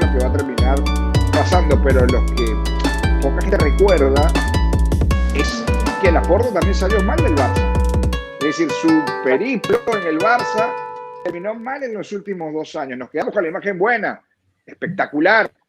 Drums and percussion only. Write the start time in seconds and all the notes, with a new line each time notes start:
0.01 kick
0.20 closed hi-hat
0.39 closed hi-hat
0.58 kick, closed hi-hat
0.77 closed hi-hat
0.96 closed hi-hat
1.15 kick, closed hi-hat
1.21 closed hi-hat
1.27 closed hi-hat
1.33 snare, clap, closed hi-hat
1.52 kick, closed hi-hat
1.71 kick, closed hi-hat
1.90 kick, open hi-hat
1.99 kick
2.09 kick, closed hi-hat
2.28 closed hi-hat
2.47 closed hi-hat
2.65 closed hi-hat
2.84 snare, clap, closed hi-hat
2.89 closed hi-hat
2.94 closed hi-hat
2.98 closed hi-hat
3.03 kick
3.22 closed hi-hat
3.41 closed hi-hat
3.60 kick, closed hi-hat
3.79 closed hi-hat
3.97 closed hi-hat
4.16 kick, closed hi-hat
4.23 closed hi-hat
4.29 closed hi-hat
4.35 snare, clap, closed hi-hat
4.42 closed hi-hat
4.48 closed hi-hat
4.54 kick, closed hi-hat
4.73 kick, closed hi-hat
4.79 closed hi-hat
4.86 closed hi-hat
4.92 kick, open hi-hat
5.01 kick
5.11 kick, closed hi-hat
5.30 closed hi-hat
5.49 closed hi-hat
5.67 kick, closed hi-hat
5.74 closed hi-hat
5.80 closed hi-hat
5.86 snare, clap, closed hi-hat
6.05 kick
6.24 closed hi-hat
6.43 open hi-hat
6.62 kick, closed hi-hat
6.80 closed hi-hat
6.99 closed hi-hat
7.18 kick, closed hi-hat
7.28 closed hi-hat
7.37 snare, clap, closed hi-hat
7.56 kick, closed hi-hat
7.75 kick, closed hi-hat
7.80 closed hi-hat
7.84 closed hi-hat
7.89 closed hi-hat
7.94 kick
8.03 kick, closed hi-hat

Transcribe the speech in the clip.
lo que va a terminar pasando, pero los que poca gente recuerda es que el aporte también salió mal del Barça. Es decir, su periplo en el Barça terminó mal en los últimos dos años. Nos quedamos con la imagen buena, espectacular,